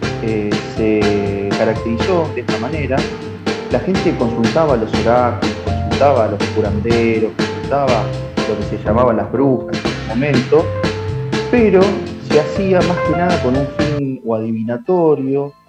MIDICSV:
0, 0, Header, 1, 5, 480
1, 0, Start_track
1, 0, Tempo, 491803
1, 28, Time_signature, 4, 2, 24, 8
1, 13653, End_track
2, 0, Start_track
2, 0, Title_t, "Reed electric piano"
2, 0, Program_c, 0, 4
2, 15, Note_on_c, 0, 52, 87
2, 19, Note_on_c, 0, 60, 76
2, 23, Note_on_c, 0, 67, 88
2, 381, Note_off_c, 0, 52, 0
2, 384, Note_off_c, 0, 60, 0
2, 386, Note_off_c, 0, 67, 0
2, 505, Note_on_c, 0, 60, 73
2, 506, Note_on_c, 0, 52, 80
2, 509, Note_on_c, 0, 67, 82
2, 746, Note_on_c, 0, 76, 62
2, 866, Note_off_c, 0, 52, 0
2, 866, Note_off_c, 0, 60, 0
2, 868, Note_off_c, 0, 67, 0
2, 969, Note_off_c, 0, 76, 0
2, 982, Note_on_c, 0, 53, 71
2, 984, Note_on_c, 0, 77, 62
2, 985, Note_on_c, 0, 67, 68
2, 987, Note_on_c, 0, 60, 68
2, 1043, Note_off_c, 0, 67, 0
2, 1044, Note_on_c, 0, 69, 77
2, 1344, Note_off_c, 0, 53, 0
2, 1346, Note_off_c, 0, 60, 0
2, 1375, Note_off_c, 0, 69, 0
2, 1430, Note_off_c, 0, 77, 0
2, 1468, Note_on_c, 0, 77, 65
2, 1472, Note_on_c, 0, 74, 48
2, 1473, Note_on_c, 0, 81, 75
2, 1692, Note_off_c, 0, 81, 0
2, 1694, Note_off_c, 0, 77, 0
2, 1696, Note_off_c, 0, 74, 0
2, 1716, Note_on_c, 0, 84, 67
2, 1719, Note_on_c, 0, 72, 67
2, 1721, Note_on_c, 0, 69, 52
2, 1933, Note_off_c, 0, 84, 0
2, 1941, Note_off_c, 0, 69, 0
2, 1943, Note_on_c, 0, 55, 78
2, 1951, Note_on_c, 0, 58, 70
2, 1952, Note_on_c, 0, 69, 92
2, 2167, Note_off_c, 0, 72, 0
2, 2303, Note_off_c, 0, 55, 0
2, 2307, Note_off_c, 0, 58, 0
2, 2308, Note_off_c, 0, 69, 0
2, 2425, Note_on_c, 0, 55, 70
2, 2425, Note_on_c, 0, 58, 67
2, 2428, Note_on_c, 0, 69, 89
2, 2784, Note_off_c, 0, 55, 0
2, 2784, Note_off_c, 0, 58, 0
2, 2785, Note_off_c, 0, 69, 0
2, 2903, Note_on_c, 0, 55, 79
2, 2909, Note_on_c, 0, 58, 63
2, 2913, Note_on_c, 0, 69, 76
2, 3262, Note_off_c, 0, 55, 0
2, 3265, Note_off_c, 0, 58, 0
2, 3267, Note_off_c, 0, 69, 0
2, 3381, Note_on_c, 0, 55, 86
2, 3384, Note_on_c, 0, 58, 77
2, 3394, Note_on_c, 0, 69, 88
2, 3740, Note_off_c, 0, 55, 0
2, 3742, Note_off_c, 0, 58, 0
2, 3747, Note_off_c, 0, 69, 0
2, 3856, Note_on_c, 0, 52, 73
2, 3859, Note_on_c, 0, 60, 72
2, 3864, Note_on_c, 0, 67, 85
2, 4100, Note_off_c, 0, 67, 0
2, 4110, Note_on_c, 0, 67, 60
2, 4110, Note_on_c, 0, 70, 59
2, 4218, Note_off_c, 0, 52, 0
2, 4219, Note_off_c, 0, 60, 0
2, 4331, Note_off_c, 0, 70, 0
2, 4332, Note_off_c, 0, 67, 0
2, 4344, Note_on_c, 0, 69, 68
2, 4568, Note_off_c, 0, 69, 0
2, 4586, Note_on_c, 0, 67, 60
2, 4589, Note_on_c, 0, 64, 52
2, 4823, Note_on_c, 0, 53, 75
2, 4826, Note_on_c, 0, 60, 70
2, 4828, Note_on_c, 0, 69, 94
2, 5036, Note_off_c, 0, 67, 0
2, 5038, Note_off_c, 0, 64, 0
2, 5180, Note_off_c, 0, 53, 0
2, 5182, Note_off_c, 0, 60, 0
2, 5182, Note_off_c, 0, 69, 0
2, 5302, Note_on_c, 0, 72, 57
2, 5306, Note_on_c, 0, 69, 53
2, 5526, Note_off_c, 0, 72, 0
2, 5529, Note_off_c, 0, 69, 0
2, 5533, Note_on_c, 0, 77, 69
2, 5541, Note_on_c, 0, 74, 55
2, 5767, Note_on_c, 0, 55, 84
2, 5772, Note_on_c, 0, 58, 74
2, 5773, Note_on_c, 0, 69, 81
2, 5989, Note_off_c, 0, 77, 0
2, 5993, Note_off_c, 0, 74, 0
2, 6131, Note_off_c, 0, 55, 0
2, 6133, Note_off_c, 0, 58, 0
2, 6134, Note_off_c, 0, 69, 0
2, 6244, Note_on_c, 0, 55, 75
2, 6251, Note_on_c, 0, 58, 76
2, 6253, Note_on_c, 0, 69, 83
2, 6609, Note_off_c, 0, 55, 0
2, 6613, Note_off_c, 0, 58, 0
2, 6613, Note_off_c, 0, 69, 0
2, 6728, Note_on_c, 0, 55, 74
2, 6736, Note_on_c, 0, 58, 73
2, 6737, Note_on_c, 0, 65, 83
2, 7091, Note_off_c, 0, 55, 0
2, 7095, Note_off_c, 0, 58, 0
2, 7095, Note_off_c, 0, 65, 0
2, 7213, Note_on_c, 0, 55, 74
2, 7219, Note_on_c, 0, 58, 70
2, 7224, Note_on_c, 0, 69, 100
2, 7573, Note_off_c, 0, 55, 0
2, 7576, Note_off_c, 0, 58, 0
2, 7579, Note_off_c, 0, 69, 0
2, 7697, Note_on_c, 0, 55, 81
2, 7704, Note_on_c, 0, 64, 69
2, 7704, Note_on_c, 0, 72, 92
2, 8055, Note_off_c, 0, 55, 0
2, 8059, Note_off_c, 0, 64, 0
2, 8059, Note_off_c, 0, 72, 0
2, 8176, Note_on_c, 0, 55, 82
2, 8176, Note_on_c, 0, 64, 80
2, 8180, Note_on_c, 0, 72, 86
2, 8534, Note_off_c, 0, 64, 0
2, 8535, Note_off_c, 0, 55, 0
2, 8536, Note_off_c, 0, 72, 0
2, 8640, Note_on_c, 0, 57, 82
2, 8646, Note_on_c, 0, 72, 84
2, 8647, Note_on_c, 0, 65, 67
2, 9007, Note_off_c, 0, 57, 0
2, 9010, Note_off_c, 0, 65, 0
2, 9010, Note_off_c, 0, 72, 0
2, 9131, Note_on_c, 0, 57, 72
2, 9133, Note_on_c, 0, 65, 66
2, 9133, Note_on_c, 0, 72, 79
2, 9492, Note_off_c, 0, 57, 0
2, 9494, Note_off_c, 0, 65, 0
2, 9494, Note_off_c, 0, 72, 0
2, 9607, Note_on_c, 0, 52, 58
2, 9616, Note_on_c, 0, 55, 49
2, 9617, Note_on_c, 0, 60, 64
2, 9929, Note_off_c, 0, 52, 0
2, 9934, Note_off_c, 0, 55, 0
2, 9934, Note_off_c, 0, 60, 0
2, 10334, Note_on_c, 0, 72, 86
2, 10486, Note_off_c, 0, 72, 0
2, 10498, Note_on_c, 0, 72, 68
2, 10570, Note_off_c, 0, 72, 0
2, 10583, Note_on_c, 0, 69, 87
2, 11049, Note_off_c, 0, 69, 0
2, 11060, Note_on_c, 0, 69, 83
2, 11527, Note_on_c, 0, 53, 52
2, 11533, Note_on_c, 0, 57, 50
2, 11541, Note_on_c, 0, 60, 60
2, 11546, Note_on_c, 0, 65, 70
2, 11553, Note_off_c, 0, 69, 0
2, 11765, Note_off_c, 0, 65, 0
2, 12037, Note_on_c, 0, 72, 93
2, 12217, Note_off_c, 0, 53, 0
2, 12221, Note_off_c, 0, 57, 0
2, 12225, Note_off_c, 0, 60, 0
2, 12252, Note_off_c, 0, 72, 0
2, 12256, Note_on_c, 0, 74, 90
2, 12503, Note_on_c, 0, 72, 95
2, 12505, Note_off_c, 0, 74, 0
2, 12648, Note_off_c, 0, 72, 0
2, 12659, Note_on_c, 0, 72, 105
2, 12725, Note_on_c, 0, 53, 55
2, 12734, Note_on_c, 0, 57, 43
2, 12737, Note_on_c, 0, 60, 50
2, 12809, Note_off_c, 0, 72, 0
2, 12816, Note_on_c, 0, 77, 105
2, 12949, Note_off_c, 0, 53, 0
2, 12954, Note_off_c, 0, 57, 0
2, 12955, Note_off_c, 0, 60, 0
2, 12967, Note_off_c, 0, 77, 0
2, 12976, Note_on_c, 0, 76, 86
2, 13218, Note_on_c, 0, 74, 100
2, 13227, Note_off_c, 0, 76, 0
2, 13447, Note_off_c, 0, 74, 0
2, 13459, Note_on_c, 0, 74, 94
2, 13653, Note_off_c, 0, 74, 0
2, 13653, End_track
3, 0, Start_track
3, 0, Title_t, "Upright bass"
3, 0, Program_c, 1, 32
3, 25, Note_on_c, 1, 36, 94
3, 337, Note_off_c, 1, 36, 0
3, 385, Note_on_c, 1, 38, 87
3, 489, Note_off_c, 1, 38, 0
3, 507, Note_on_c, 1, 36, 81
3, 714, Note_off_c, 1, 36, 0
3, 755, Note_on_c, 1, 34, 80
3, 958, Note_off_c, 1, 34, 0
3, 988, Note_on_c, 1, 29, 87
3, 1091, Note_off_c, 1, 29, 0
3, 1115, Note_on_c, 1, 41, 80
3, 1215, Note_off_c, 1, 41, 0
3, 1230, Note_on_c, 1, 40, 75
3, 1331, Note_off_c, 1, 40, 0
3, 1357, Note_on_c, 1, 38, 84
3, 1455, Note_off_c, 1, 38, 0
3, 1596, Note_on_c, 1, 36, 90
3, 1694, Note_off_c, 1, 36, 0
3, 1712, Note_on_c, 1, 41, 99
3, 1916, Note_off_c, 1, 41, 0
3, 1951, Note_on_c, 1, 31, 94
3, 2258, Note_off_c, 1, 31, 0
3, 2302, Note_on_c, 1, 33, 75
3, 2406, Note_off_c, 1, 33, 0
3, 2424, Note_on_c, 1, 31, 82
3, 2630, Note_off_c, 1, 31, 0
3, 2666, Note_on_c, 1, 29, 86
3, 2871, Note_off_c, 1, 29, 0
3, 3149, Note_on_c, 1, 31, 75
3, 3352, Note_off_c, 1, 31, 0
3, 3380, Note_on_c, 1, 33, 79
3, 3587, Note_off_c, 1, 33, 0
3, 3624, Note_on_c, 1, 34, 89
3, 3858, Note_off_c, 1, 34, 0
3, 3858, Note_on_c, 1, 36, 88
3, 4169, Note_off_c, 1, 36, 0
3, 4222, Note_on_c, 1, 38, 75
3, 4324, Note_off_c, 1, 38, 0
3, 4339, Note_on_c, 1, 36, 91
3, 4546, Note_off_c, 1, 36, 0
3, 4579, Note_on_c, 1, 34, 86
3, 4785, Note_off_c, 1, 34, 0
3, 4815, Note_on_c, 1, 29, 102
3, 5023, Note_off_c, 1, 29, 0
3, 5046, Note_on_c, 1, 31, 84
3, 5257, Note_off_c, 1, 31, 0
3, 5287, Note_on_c, 1, 29, 76
3, 5498, Note_off_c, 1, 29, 0
3, 5532, Note_on_c, 1, 29, 101
3, 5740, Note_off_c, 1, 29, 0
3, 5771, Note_on_c, 1, 31, 92
3, 6083, Note_off_c, 1, 31, 0
3, 6132, Note_on_c, 1, 33, 88
3, 6236, Note_off_c, 1, 33, 0
3, 6255, Note_on_c, 1, 31, 93
3, 6461, Note_off_c, 1, 31, 0
3, 6496, Note_on_c, 1, 29, 89
3, 6702, Note_off_c, 1, 29, 0
3, 6730, Note_on_c, 1, 31, 90
3, 6938, Note_off_c, 1, 31, 0
3, 6978, Note_on_c, 1, 33, 87
3, 7182, Note_off_c, 1, 33, 0
3, 7218, Note_on_c, 1, 31, 86
3, 7423, Note_off_c, 1, 31, 0
3, 7453, Note_on_c, 1, 34, 94
3, 7660, Note_off_c, 1, 34, 0
3, 7693, Note_on_c, 1, 36, 100
3, 8004, Note_off_c, 1, 36, 0
3, 8177, Note_on_c, 1, 38, 86
3, 8382, Note_off_c, 1, 38, 0
3, 8412, Note_on_c, 1, 36, 102
3, 8619, Note_off_c, 1, 36, 0
3, 8652, Note_on_c, 1, 29, 106
3, 8755, Note_off_c, 1, 29, 0
3, 8776, Note_on_c, 1, 41, 96
3, 8878, Note_off_c, 1, 41, 0
3, 8892, Note_on_c, 1, 40, 74
3, 8995, Note_off_c, 1, 40, 0
3, 9017, Note_on_c, 1, 38, 87
3, 9118, Note_off_c, 1, 38, 0
3, 9133, Note_on_c, 1, 36, 84
3, 9236, Note_off_c, 1, 36, 0
3, 9370, Note_on_c, 1, 34, 84
3, 9475, Note_off_c, 1, 34, 0
3, 9493, Note_on_c, 1, 33, 84
3, 9596, Note_off_c, 1, 33, 0
3, 9614, Note_on_c, 1, 36, 101
3, 9925, Note_off_c, 1, 36, 0
3, 9970, Note_on_c, 1, 36, 85
3, 10075, Note_off_c, 1, 36, 0
3, 10095, Note_on_c, 1, 48, 83
3, 10302, Note_off_c, 1, 48, 0
3, 10335, Note_on_c, 1, 31, 97
3, 10542, Note_off_c, 1, 31, 0
3, 10575, Note_on_c, 1, 31, 88
3, 10783, Note_off_c, 1, 31, 0
3, 10813, Note_on_c, 1, 48, 94
3, 11021, Note_off_c, 1, 48, 0
3, 11056, Note_on_c, 1, 36, 82
3, 11263, Note_off_c, 1, 36, 0
3, 11297, Note_on_c, 1, 29, 83
3, 11817, Note_off_c, 1, 29, 0
3, 11905, Note_on_c, 1, 36, 85
3, 12006, Note_off_c, 1, 36, 0
3, 12019, Note_on_c, 1, 41, 92
3, 12260, Note_on_c, 1, 36, 84
3, 12274, Note_off_c, 1, 41, 0
3, 12676, Note_off_c, 1, 36, 0
3, 12740, Note_on_c, 1, 29, 76
3, 12948, Note_off_c, 1, 29, 0
3, 12987, Note_on_c, 1, 29, 88
3, 13193, Note_off_c, 1, 29, 0
3, 13222, Note_on_c, 1, 34, 84
3, 13430, Note_off_c, 1, 34, 0
3, 13462, Note_on_c, 1, 36, 113
3, 13653, Note_off_c, 1, 36, 0
3, 13653, End_track
4, 0, Start_track
4, 0, Title_t, "Muted upright bass strokes"
4, 1471, Note_on_c, 9, 29, 43
4, 1569, Note_off_c, 9, 29, 0
4, 3026, Note_on_c, 9, 29, 47
4, 3124, Note_off_c, 9, 29, 0
4, 13653, End_track
5, 0, Start_track
5, 0, Title_t, "Drums"
5, 23, Note_on_c, 9, 42, 64
5, 24, Note_on_c, 9, 38, 86
5, 27, Note_on_c, 9, 36, 92
5, 121, Note_off_c, 9, 38, 0
5, 121, Note_off_c, 9, 42, 0
5, 124, Note_off_c, 9, 36, 0
5, 271, Note_on_c, 9, 42, 67
5, 369, Note_off_c, 9, 42, 0
5, 501, Note_on_c, 9, 42, 80
5, 505, Note_on_c, 9, 38, 106
5, 598, Note_off_c, 9, 42, 0
5, 602, Note_off_c, 9, 38, 0
5, 744, Note_on_c, 9, 42, 68
5, 750, Note_on_c, 9, 36, 92
5, 842, Note_off_c, 9, 42, 0
5, 848, Note_off_c, 9, 36, 0
5, 988, Note_on_c, 9, 36, 95
5, 991, Note_on_c, 9, 38, 109
5, 993, Note_on_c, 9, 42, 92
5, 1086, Note_off_c, 9, 36, 0
5, 1089, Note_off_c, 9, 38, 0
5, 1091, Note_off_c, 9, 42, 0
5, 1229, Note_on_c, 9, 36, 74
5, 1231, Note_on_c, 9, 42, 62
5, 1327, Note_off_c, 9, 36, 0
5, 1328, Note_off_c, 9, 42, 0
5, 1474, Note_on_c, 9, 42, 89
5, 1475, Note_on_c, 9, 38, 100
5, 1571, Note_off_c, 9, 42, 0
5, 1573, Note_off_c, 9, 38, 0
5, 1712, Note_on_c, 9, 36, 84
5, 1714, Note_on_c, 9, 42, 69
5, 1810, Note_off_c, 9, 36, 0
5, 1811, Note_off_c, 9, 42, 0
5, 1951, Note_on_c, 9, 36, 97
5, 1953, Note_on_c, 9, 38, 96
5, 1953, Note_on_c, 9, 42, 73
5, 2048, Note_off_c, 9, 36, 0
5, 2050, Note_off_c, 9, 42, 0
5, 2051, Note_off_c, 9, 38, 0
5, 2191, Note_on_c, 9, 42, 71
5, 2288, Note_off_c, 9, 42, 0
5, 2422, Note_on_c, 9, 42, 80
5, 2426, Note_on_c, 9, 38, 116
5, 2519, Note_off_c, 9, 42, 0
5, 2523, Note_off_c, 9, 38, 0
5, 2660, Note_on_c, 9, 42, 65
5, 2668, Note_on_c, 9, 36, 91
5, 2758, Note_off_c, 9, 42, 0
5, 2765, Note_off_c, 9, 36, 0
5, 2904, Note_on_c, 9, 36, 95
5, 2904, Note_on_c, 9, 38, 109
5, 2905, Note_on_c, 9, 42, 89
5, 3001, Note_off_c, 9, 38, 0
5, 3002, Note_off_c, 9, 36, 0
5, 3003, Note_off_c, 9, 42, 0
5, 3138, Note_on_c, 9, 42, 61
5, 3236, Note_off_c, 9, 42, 0
5, 3382, Note_on_c, 9, 42, 93
5, 3383, Note_on_c, 9, 38, 102
5, 3479, Note_off_c, 9, 42, 0
5, 3481, Note_off_c, 9, 38, 0
5, 3613, Note_on_c, 9, 38, 34
5, 3617, Note_on_c, 9, 42, 80
5, 3621, Note_on_c, 9, 36, 94
5, 3711, Note_off_c, 9, 38, 0
5, 3714, Note_off_c, 9, 42, 0
5, 3719, Note_off_c, 9, 36, 0
5, 3850, Note_on_c, 9, 42, 73
5, 3851, Note_on_c, 9, 38, 100
5, 3857, Note_on_c, 9, 36, 91
5, 3948, Note_off_c, 9, 38, 0
5, 3948, Note_off_c, 9, 42, 0
5, 3955, Note_off_c, 9, 36, 0
5, 4095, Note_on_c, 9, 42, 66
5, 4193, Note_off_c, 9, 42, 0
5, 4331, Note_on_c, 9, 42, 98
5, 4335, Note_on_c, 9, 38, 122
5, 4428, Note_off_c, 9, 42, 0
5, 4432, Note_off_c, 9, 38, 0
5, 4571, Note_on_c, 9, 42, 67
5, 4577, Note_on_c, 9, 36, 99
5, 4669, Note_off_c, 9, 42, 0
5, 4675, Note_off_c, 9, 36, 0
5, 4813, Note_on_c, 9, 36, 92
5, 4816, Note_on_c, 9, 38, 115
5, 4818, Note_on_c, 9, 42, 101
5, 4911, Note_off_c, 9, 36, 0
5, 4914, Note_off_c, 9, 38, 0
5, 4915, Note_off_c, 9, 42, 0
5, 5048, Note_on_c, 9, 42, 53
5, 5146, Note_off_c, 9, 42, 0
5, 5291, Note_on_c, 9, 42, 89
5, 5292, Note_on_c, 9, 38, 105
5, 5388, Note_off_c, 9, 42, 0
5, 5390, Note_off_c, 9, 38, 0
5, 5528, Note_on_c, 9, 38, 37
5, 5531, Note_on_c, 9, 36, 107
5, 5532, Note_on_c, 9, 42, 81
5, 5626, Note_off_c, 9, 38, 0
5, 5629, Note_off_c, 9, 36, 0
5, 5630, Note_off_c, 9, 42, 0
5, 5769, Note_on_c, 9, 38, 101
5, 5769, Note_on_c, 9, 42, 66
5, 5770, Note_on_c, 9, 36, 89
5, 5866, Note_off_c, 9, 42, 0
5, 5867, Note_off_c, 9, 36, 0
5, 5867, Note_off_c, 9, 38, 0
5, 6011, Note_on_c, 9, 42, 69
5, 6109, Note_off_c, 9, 42, 0
5, 6245, Note_on_c, 9, 42, 94
5, 6250, Note_on_c, 9, 38, 106
5, 6343, Note_off_c, 9, 42, 0
5, 6347, Note_off_c, 9, 38, 0
5, 6487, Note_on_c, 9, 42, 72
5, 6493, Note_on_c, 9, 36, 103
5, 6584, Note_off_c, 9, 42, 0
5, 6591, Note_off_c, 9, 36, 0
5, 6732, Note_on_c, 9, 36, 96
5, 6737, Note_on_c, 9, 38, 113
5, 6739, Note_on_c, 9, 42, 93
5, 6829, Note_off_c, 9, 36, 0
5, 6835, Note_off_c, 9, 38, 0
5, 6836, Note_off_c, 9, 42, 0
5, 6970, Note_on_c, 9, 42, 54
5, 7068, Note_off_c, 9, 42, 0
5, 7211, Note_on_c, 9, 42, 94
5, 7213, Note_on_c, 9, 38, 105
5, 7309, Note_off_c, 9, 42, 0
5, 7311, Note_off_c, 9, 38, 0
5, 7451, Note_on_c, 9, 42, 83
5, 7452, Note_on_c, 9, 36, 87
5, 7549, Note_off_c, 9, 36, 0
5, 7549, Note_off_c, 9, 42, 0
5, 7686, Note_on_c, 9, 42, 73
5, 7687, Note_on_c, 9, 38, 93
5, 7691, Note_on_c, 9, 36, 81
5, 7784, Note_off_c, 9, 42, 0
5, 7785, Note_off_c, 9, 38, 0
5, 7788, Note_off_c, 9, 36, 0
5, 7935, Note_on_c, 9, 42, 69
5, 8033, Note_off_c, 9, 42, 0
5, 8168, Note_on_c, 9, 42, 92
5, 8172, Note_on_c, 9, 38, 124
5, 8266, Note_off_c, 9, 42, 0
5, 8270, Note_off_c, 9, 38, 0
5, 8406, Note_on_c, 9, 42, 77
5, 8413, Note_on_c, 9, 36, 104
5, 8504, Note_off_c, 9, 42, 0
5, 8511, Note_off_c, 9, 36, 0
5, 8650, Note_on_c, 9, 36, 93
5, 8748, Note_off_c, 9, 36, 0
5, 9493, Note_on_c, 9, 38, 77
5, 9591, Note_off_c, 9, 38, 0
5, 9613, Note_on_c, 9, 36, 82
5, 9613, Note_on_c, 9, 38, 100
5, 9614, Note_on_c, 9, 49, 77
5, 9710, Note_off_c, 9, 38, 0
5, 9711, Note_off_c, 9, 36, 0
5, 9711, Note_off_c, 9, 49, 0
5, 9854, Note_on_c, 9, 42, 64
5, 9952, Note_off_c, 9, 42, 0
5, 10088, Note_on_c, 9, 42, 93
5, 10092, Note_on_c, 9, 38, 121
5, 10185, Note_off_c, 9, 42, 0
5, 10189, Note_off_c, 9, 38, 0
5, 10332, Note_on_c, 9, 42, 63
5, 10336, Note_on_c, 9, 36, 84
5, 10429, Note_off_c, 9, 42, 0
5, 10434, Note_off_c, 9, 36, 0
5, 10574, Note_on_c, 9, 36, 94
5, 10575, Note_on_c, 9, 38, 104
5, 10577, Note_on_c, 9, 42, 85
5, 10672, Note_off_c, 9, 36, 0
5, 10673, Note_off_c, 9, 38, 0
5, 10674, Note_off_c, 9, 42, 0
5, 10815, Note_on_c, 9, 36, 78
5, 10816, Note_on_c, 9, 42, 58
5, 10912, Note_off_c, 9, 36, 0
5, 10913, Note_off_c, 9, 42, 0
5, 11052, Note_on_c, 9, 42, 104
5, 11054, Note_on_c, 9, 38, 107
5, 11150, Note_off_c, 9, 42, 0
5, 11152, Note_off_c, 9, 38, 0
5, 11294, Note_on_c, 9, 36, 99
5, 11295, Note_on_c, 9, 42, 76
5, 11392, Note_off_c, 9, 36, 0
5, 11393, Note_off_c, 9, 42, 0
5, 11526, Note_on_c, 9, 42, 72
5, 11527, Note_on_c, 9, 38, 94
5, 11624, Note_off_c, 9, 38, 0
5, 11624, Note_off_c, 9, 42, 0
5, 11775, Note_on_c, 9, 42, 73
5, 11872, Note_off_c, 9, 42, 0
5, 12006, Note_on_c, 9, 42, 84
5, 12010, Note_on_c, 9, 38, 114
5, 12104, Note_off_c, 9, 42, 0
5, 12108, Note_off_c, 9, 38, 0
5, 12249, Note_on_c, 9, 42, 60
5, 12258, Note_on_c, 9, 36, 90
5, 12347, Note_off_c, 9, 42, 0
5, 12355, Note_off_c, 9, 36, 0
5, 12496, Note_on_c, 9, 36, 90
5, 12498, Note_on_c, 9, 38, 115
5, 12499, Note_on_c, 9, 42, 95
5, 12594, Note_off_c, 9, 36, 0
5, 12595, Note_off_c, 9, 38, 0
5, 12597, Note_off_c, 9, 42, 0
5, 12736, Note_on_c, 9, 42, 54
5, 12738, Note_on_c, 9, 36, 78
5, 12833, Note_off_c, 9, 42, 0
5, 12836, Note_off_c, 9, 36, 0
5, 12974, Note_on_c, 9, 42, 85
5, 12976, Note_on_c, 9, 38, 99
5, 13072, Note_off_c, 9, 42, 0
5, 13073, Note_off_c, 9, 38, 0
5, 13220, Note_on_c, 9, 42, 85
5, 13221, Note_on_c, 9, 36, 100
5, 13318, Note_off_c, 9, 42, 0
5, 13319, Note_off_c, 9, 36, 0
5, 13461, Note_on_c, 9, 36, 90
5, 13461, Note_on_c, 9, 42, 78
5, 13462, Note_on_c, 9, 38, 94
5, 13559, Note_off_c, 9, 36, 0
5, 13559, Note_off_c, 9, 38, 0
5, 13559, Note_off_c, 9, 42, 0
5, 13653, End_track
0, 0, End_of_file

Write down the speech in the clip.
eh, se caracterizó de esta manera. La gente consultaba a los oráculos, consultaba a los curanderos, consultaba lo que se llamaba las brujas en su momento, pero se hacía más que nada con un fin o adivinatorio